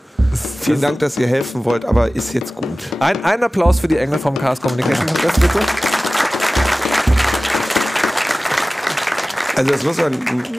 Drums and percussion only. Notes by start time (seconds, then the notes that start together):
0.19 davul low
0.32 davul high
0.45 davul high
0.67 davul high
0.77 davul high
0.88 davul high
1.02 davul high
1.17 davul high
1.29 davul high
1.41 davul high
1.70 davul high
1.82 davul high
1.92 davul low
2.05 davul high
2.19 davul high
2.41 davul high
2.51 davul high
2.63 davul high
2.78 davul high
2.92 davul high
3.04 davul high
3.15 davul high
3.55 davul high
3.66 davul low
3.80 davul high
3.92 davul high
4.14 davul high
4.24 davul high
4.36 davul high
4.49 davul high
4.64 davul high
4.75 davul high
4.86 davul high
5.15 davul high
5.26 davul high
5.37 davul low
5.51 davul high
5.62 davul high
5.74 davul high
5.84 davul high
5.95 davul high
6.05 davul high
6.19 davul high
6.34 davul high
6.45 davul high
6.56 davul high, davul low
6.85 davul high
6.96 davul high
7.07 davul low
7.20 davul high
7.33 davul high
7.55 davul high
7.66 davul high
7.76 davul high
8.04 davul high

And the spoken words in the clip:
Vielen Dank, dass ihr helfen wollt, aber ist jetzt gut. Ein, ein Applaus für die Engel vom Chaos Communication Kongress, bitte. Also das muss man,